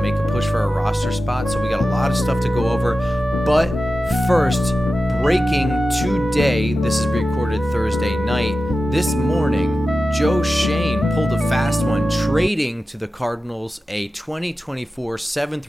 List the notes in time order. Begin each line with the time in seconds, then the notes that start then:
Already playing: G#1 G#2 G#3 D4 E4 B4 C#5
0.24 G#3 D4 E4 B4
0.29 D5
0.67 B4
1.02 G#3 D4 E4 D5
1.39 G#3 D4 E4 B4
1.45 C#5
1.79 B1 B2 F#3 B3 D4 A4 D5
2.18 F#3 B3 D4 A4
2.22 B4
2.55 F#3 B3 D4 B4
2.62 C#5
3.00 D5
3.32 F#3 B3 D4 A4
3.67 F#3 D5
3.71 B3 D4 A4 E5
4.10 B1 B2 F#5
4.48 F#3 B3 D4 A4
4.53 D5
4.85 F#3 B3 D4 A4
4.93 E5
5.24 D4
5.31 F#5
5.62 F#3 B3 D4 A4
5.69 F#5
6.00 F#3 B3 D4 A4
6.07 B4
6.38 D2 D3 F#3 A3 D4 A4
6.76 F#3 A3 D4 A4
6.83 C#5
7.14 F#3 A3 D4 A4
7.21 A4
7.57 B4
7.92 F#3 A3 D4 A4
8.30 F#3 A3 D4 A4
8.69 D2 D3
8.74 A4
9.06 F#3 A3 B3 D4 A4
9.33 D4
9.44 F#3 A3 D4 A4
9.57 E4
9.87 E5
10.23 F#3 A3 D4 B4 D5
10.62 F#3 A3 D4 A4
11.02 A1 A2 A3 B3 E4 B4 E5
11.41 A3 B3 E4 B4 D5
11.66 D4
11.79 A3 B3 E4 B4 C#5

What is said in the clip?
make a push for a roster spot. So we got a lot of stuff to go over. But first, breaking today, this is recorded Thursday night. This morning, Joe Schoen pulled a fast one, trading to the Cardinals a 2024 seventh